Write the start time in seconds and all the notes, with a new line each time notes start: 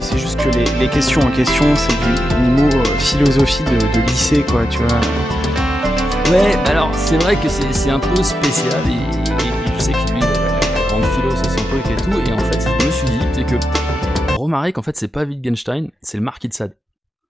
0.10 A1 E3 A3 C4 G4 A4 C5 G5 E6, kick, closed hi-hat, low conga, shaker
0.26 shaker
0.38 D4 C5, shaker
0.52 G4, closed hi-hat, shaker
0.66 E5, snare, closed hi-hat, shaker
0.80 high bongo, low conga, shaker
0.92 A1 E3 A3 C4 A4, kick, shaker
1.07 closed hi-hat, high bongo, low conga, shaker
1.21 G4, kick, closed hi-hat, shaker
1.35 shaker
1.47 E1 E3 A3 C4 E4 G4 C5, shaker
1.62 G4, closed hi-hat, shaker
1.74 E3 A3 C4 A4 E5, closed hi-hat, shaker
1.89 snare, shaker
2.02 E3 A3 C4 F4 G4, shaker
2.17 closed hi-hat, shaker
2.29 F1 F3 C4 A4 E5, kick, closed hi-hat, low conga, shaker
2.44 shaker
2.58 E5, shaker
2.71 A4, closed hi-hat, shaker
2.85 F5, snare, closed hi-hat, shaker
2.98 high bongo, low conga, shaker
3.11 F1 F3 C4 C5, kick, shaker
3.25 closed hi-hat, high bongo, low conga, shaker
3.39 A4, kick, closed hi-hat, shaker
3.53 shaker
3.66 A1 F3 C4 E4 A4 E5, high bongo, shaker
3.80 A4, closed hi-hat, shaker
3.93 F3 C4 E4 C5 F5, closed hi-hat, shaker
4.07 C2, snare, shaker
4.20 F3 C4 E4 A4, kick, shaker
4.35 closed hi-hat, shaker
4.47 D2 F#3 C4 D4 F#4 A4 D5 F#5, kick, closed hi-hat, low conga, shaker
4.62 shaker
4.75 C5, shaker
4.89 F#4, closed hi-hat, shaker
5.02 A3 D5, snare, closed hi-hat, shaker
5.17 high bongo, low conga, shaker
5.29 D2 F#3 C4 D4 B5, kick, shaker
5.44 closed hi-hat, high bongo, low conga, shaker
5.56 C4 F#4, kick, closed hi-hat, shaker
5.71 shaker
5.83 D1 F#3 C4 D4 A4 C5, shaker
5.97 C4 F#4, closed hi-hat, shaker
6.10 F#3 B3 C4 D4 B4 D5, closed hi-hat, shaker
6.25 snare, shaker
6.37 F#3 B3 C4 D4 A4, shaker
6.52 closed hi-hat, shaker
6.65 G1 F3 A3 B3 D4 G4 F5 B5, kick, closed hi-hat, low conga, shaker
6.80 shaker
6.93 D5, shaker
7.07 G4, closed hi-hat, shaker
7.21 F5, snare, closed hi-hat, shaker
7.33 high bongo, low conga, shaker
7.47 E1 E3 G3 B3 D4 A4, kick, shaker
7.61 closed hi-hat, high bongo, low conga, shaker
7.75 G4 D5 E5, kick, closed hi-hat, shaker
7.89 shaker
8.02 G1 E3 B3 D4 G4 D5, high bongo, shaker
8.16 G4, closed hi-hat, shaker
8.29 E3 B3 D4 A4 E5, closed hi-hat, shaker
8.43 snare, shaker
8.56 E3 B3 D4 G4, shaker
8.71 closed hi-hat, shaker
8.83 A1 E3 A3 C4 G4 A4 E5 G5 A5, kick, shaker
8.98 low conga, shaker
9.12 shaker
9.26 closed hi-hat, shaker
9.31 B4
9.38 A4, snare, low conga, shaker
9.52 high bongo, shaker
9.65 A1 E3 A3 C4 A4, kick, shaker
9.79 kick, closed hi-hat, high bongo, low conga, shaker
9.94 C5, shaker
10.07 closed hi-hat, shaker
10.20 E1 E3 A3 C4 G4 D5, low conga, shaker
10.35 closed hi-hat, shaker
10.49 shaker
10.61 E3 A3 C4 A4, snare, closed hi-hat, low conga, shaker
10.76 C5, shaker
10.89 closed hi-hat, shaker
11.01 F1 F3 C4 E4 A4 B4, kick, low conga, shaker
11.17 shaker
11.30 shaker
11.44 closed hi-hat, low conga, shaker
11.58 snare, shaker
11.71 high bongo, shaker
11.84 F1 F3 C4 E4 C5, kick, low conga, shaker
11.97 kick, closed hi-hat, high bongo, shaker
12.11 A4, shaker
12.26 closed hi-hat, low conga, shaker
12.38 A1 F3 C4 E4 A4, high bongo, shaker
12.53 closed hi-hat, shaker
12.66 C5, low conga, shaker
12.79 C2 F3 C4 E4 C5, kick, snare, closed hi-hat, shaker
12.94 shaker
13.07 closed hi-hat, low conga, shaker
13.19 D2 F#3 C4 D4 A4 D5 F#5, kick, shaker
13.34 shaker
13.48 low conga, shaker
13.62 closed hi-hat, shaker
13.74 A4, snare, shaker
13.89 high bongo, low conga, shaker
14.01 D2 F#3 C4 D4 B4, kick, shaker
14.15 kick, closed hi-hat, high bongo, shaker
14.28 C5, low conga, shaker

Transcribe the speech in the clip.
c'est juste que les, les questions en question, c'est du niveau euh, philosophie de, de lycée quoi, tu vois. Ouais, bah alors c'est vrai que c'est c'est un peu spécial et, et- et je sais que lui la, la- la grande philo c'est son truc et tout et en fait ce que je me suis dit c'est que Romaric en fait c'est pas Wittgenstein c'est le marquis de Sade.